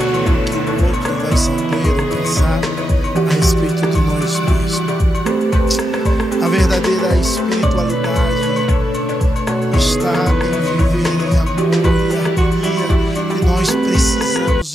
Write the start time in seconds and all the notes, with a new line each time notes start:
Already playing: B2 D3 A3 B3 D4 F#4 A4 C#5, downlifter
0.00 A4 B4 C#5, shaker
0.14 high agogo, shaker
0.26 D4 E4 A4 B4 C#5, kick, shaker
0.52 high agogo, shaker
0.67 D4 A4 B4 C#5, shaker
0.79 kick, shaker
0.94 high agogo, shaker
1.05 D4 A4 B4 C#5, cross-stick, shaker
1.19 shaker
1.30 C#3 E3 B3 E4 B4 C#5 D#5, kick, high agogo, shaker
1.46 shaker
1.58 shaker
1.72 D#4 E4 B4 C#5, cross-stick, shaker
1.84 G#4, kick, high agogo, shaker
1.99 cross-stick, shaker
2.10 D#4 E4 B4 C#5, shaker
2.25 high agogo, shaker
2.36 D#4 E4 B4 C#5, kick, shaker
2.63 cross-stick, snare, high agogo, shaker
2.77 D#4 E4 B4 C#5, shaker
2.89 kick, shaker
3.04 high agogo, shaker
3.15 E3 G3 D4 E4 F#4 G4 D5 F#5, shaker
3.30 snare, shaker
3.41 E4 F#4 G4 D5, kick, high agogo, shaker
3.57 shaker
3.69 shaker
3.82 E4 F#4 G4 D5, cross-stick, shaker
3.94 kick, high agogo, shaker
4.09 shaker
4.21 E4 F#4 G4 D5, shaker
4.35 high agogo, shaker
4.47 E4 F#4 G4 D5, kick, shaker
4.73 high agogo, shaker
4.88 E4 F#4 G4 D5, shaker
5.00 kick, shaker
5.15 high agogo, shaker
5.25 A3 C4 G4 A4 B4 C5, cross-stick, shaker
5.41 shaker
5.52 C4 G4 A4 B4, kick, high agogo, shaker
5.67 shaker
5.79 cross-stick, shaker
5.93 C4 G4 A4 B4, cross-stick, shaker
6.05 kick, high agogo, low woodblock, shaker
6.20 cross-stick, shaker
6.31 C4 G4 A4 B4, shaker
6.46 high agogo, shaker
6.57 C4 G4 A4 B4, kick, shaker
6.72 snare, shaker
6.84 cross-stick, snare, high agogo, shaker
6.98 C4 G4 A4 B4, shaker
7.10 E5, kick, low woodblock, shaker
7.25 high agogo, shaker
7.36 C4 G4 A4 B4 C6, shaker
7.51 snare, shaker
7.62 B2 A3 D4 A4 B4 C#5 D5, kick, high agogo, shaker
7.78 shaker
7.90 B4, shaker
8.03 D4 A4 B4 C#5, cross-stick, shaker
8.15 kick, high agogo, shaker
8.31 shaker
8.42 D4 A4 B4 C#5, shaker
8.56 high agogo, shaker
8.68 D4 A4 B4 C#5, kick, shaker
8.94 high agogo, shaker
9.09 D4 A4 B4 C#5, shaker
9.21 kick, shaker
9.36 high agogo, shaker
9.47 B2 A3 D4 F#4 A4 B4 C#5 D5, cross-stick, shaker
9.62 shaker
9.73 C#3 E3 B3 D#4 E4 G#4 B4 C#5 D#5, kick, high agogo, shaker
9.88 shaker
10.00 A4, shaker
10.14 D#4 E4 B4 C#5, cross-stick, shaker
10.26 B4, kick, high agogo, shaker
10.41 cross-stick, shaker
10.52 D#4 E4 B4 C#5, shaker
10.67 high agogo, shaker
10.78 D#4 E4 B4 C#5, kick, shaker
11.05 cross-stick, snare, high agogo, shaker
11.19 D#4 E4 B4 C#5, shaker
11.31 kick, shaker
11.46 high agogo, shaker
11.57 E3 G3 D4 E4 F#4 G4 D5 F#5, shaker
11.72 snare, shaker
11.84 E4 F#4 G4 B4 D5, kick, high agogo, shaker
11.99 shaker
12.11 G4, shaker
12.25 E4 F#4 G4 D5, cross-stick, shaker
12.37 F#4, kick, high agogo, shaker
12.52 shaker
12.63 E4 F#4 G4 D5, shaker
12.77 high agogo, shaker
12.89 E4 F#4 G4 D5, kick, shaker
13.15 D4, high agogo, shaker
13.30 E4 F#4 G4 D5, shaker
13.42 F#4, kick, shaker
13.57 high agogo, shaker
13.67 A3 C4 G4 A4 B4, cross-stick, shaker
13.83 shaker
13.94 C4 G4 A4 B4, kick, high agogo, shaker
14.09 shaker
14.21 cross-stick, shaker
14.35 C4 G4 A4 B4, cross-stick, shaker
14.47 kick, high agogo, shaker